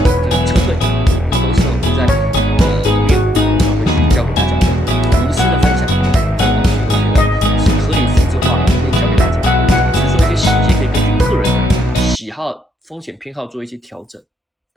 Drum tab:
HH |x-x-x-x-x-x-x-x-|x-x-x-x-x-x-x---|x-x-x-x-x-x-x-x-|x-x-x-x-x-x-x-x-|
SD |----o-------o---|----o-------o-o-|--o-o-------o--o|--o-o-------o---|
FT |----------------|---------------o|----------------|----------------|
BD |o---o---o---o---|o---o---o---o---|o---o---o---o---|o---o---o---o---|

HH |x-x-x-x-x-x-x-x-|x-x-x-x-x-x-x-x-|
SD |----o-------o---|--o-o-------o---|
FT |----------------|----------------|
BD |o---o---o---o---|o---o---o---o---|